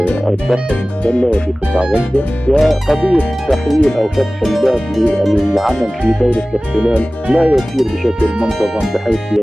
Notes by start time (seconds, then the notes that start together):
0.07 G#2 D3 F3 B3 D4 G4
0.38 C3 G3 A#3 D#4 G4 D5
0.57 D#5
0.69 G2 C3 G3 A#3 D#4 G4 C5
0.89 A#3 D#4 G4
1.00 F2 F3 C4 D#4 G#4
1.32 D#2 F3 C4 D#4 G#4
1.62 D2 D3 F3 B3 D4 G4 G5
1.81 G#5
1.94 C2 D3 F3 B3 D4 G4 F5
2.15 B3 D4 G4
2.25 B1 D3 F3 B3 D4 G4
2.57 G1 D3 F3 B3 D4 G4
2.61 F5
2.70 G5
2.81 A#5
2.87 C2 C3 G3 A#3 D#4 G4
3.18 D2 C3 G3 A#3 D#4 G4
3.33 G5
3.38 A#3 D#4 G4 G#5
3.49 D#2 C3 G3 A#3 D#4 G4 G5
3.70 G5
3.81 A#2 C3 G3 A#3 D#4 G4 F5
4.12 G2 C3 G3 A#3 D#4 G4 D#5
4.43 F2 C3 G3 A#3 D#4 G4 D5
4.55 C5
4.63 A#3 D#4 G4 D#5
4.74 D#2 C3 G3 A#3 D#4 G4
4.94 D5
5.05 G2 C3 G3 A#3 D#4 G4
5.25 C5
5.36 F2 F3 C4 D#4 F4 G#4 D5
5.57 C5
5.68 D#2 F3 C4 D#4 G#4
5.88 C4 D#4 G#4
5.99 G#1 F3 C4 D#4 G4 G#4
6.16 G#4
6.32 A#1 F3 C4 D#4 G#4
6.62 C2 C3 G3 A#3 D#4 G4 A#4
6.94 D#2 C3 G3 A#3 D#4 G4
7.12 A#3 D#4 G4
7.24 C2 C3 G3 A#3 D#4 G4
7.56 A#1 C3 G3 F5
7.60 A#3 D#4 G4
7.68 G5
7.79 A#5
7.86 F2 F3 C4 D#4 G#4 A#4
8.18 D#2 F3 C4 D#4 G#4
8.38 C4 D#4 G#4
8.49 F2 F3 C4 D#4 G#4 G5
8.80 G2 F3 C4 D#4 G#4 F5
9.11 G#2 F3 C4 D#4 G#4 D#5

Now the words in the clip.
الضفه المحتلة وفي قطاع غزة. وقضية تحويل أو فتح الباب للعمل في دولة الاحتلال لا يسير بشكل منتظم بحيث